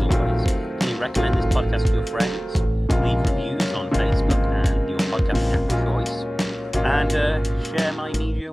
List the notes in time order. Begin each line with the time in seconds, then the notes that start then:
0.09 A#1 D#3 F#3 A3 C4 F4, kick, closed hi-hat
0.45 C5, kick, closed hi-hat
0.81 snare, closed hi-hat
1.15 A1 D#3 F#3 A3 C4 F4 A4, closed hi-hat
1.33 kick
1.51 A4, kick, closed hi-hat
1.84 A4, kick, closed hi-hat
2.07 closed hi-hat
2.20 snare, closed hi-hat
2.55 A1, kick, closed hi-hat
2.89 A#1 C3 C#3 G#3 A#3 F4, kick, closed hi-hat
3.25 C#5, kick, closed hi-hat
3.60 snare, closed hi-hat
3.92 G#1 C#3 G#3 A#3 C4 F4 A#4, closed hi-hat
4.12 kick
4.28 C#3 G#3 A#3 C4 F4, kick, closed hi-hat
4.64 A#4, kick, closed hi-hat
4.99 snare, closed hi-hat
5.19 kick
5.32 A1 C#3 G#3 A#3 C4 F4, open hi-hat
5.54 kick
5.69 A#1 A#2 F#3 G#3 A#3 C#4 F4, closed hi-hat
6.05 C#5, closed hi-hat
6.39 snare, closed hi-hat
6.73 G#1 A#2 F#3 G#3 A#3 C#4 F4 A#4, closed hi-hat
7.08 A#4, closed hi-hat
7.43 A#4, closed hi-hat
7.65 closed hi-hat
7.78 snare, closed hi-hat
8.13 A1, closed hi-hat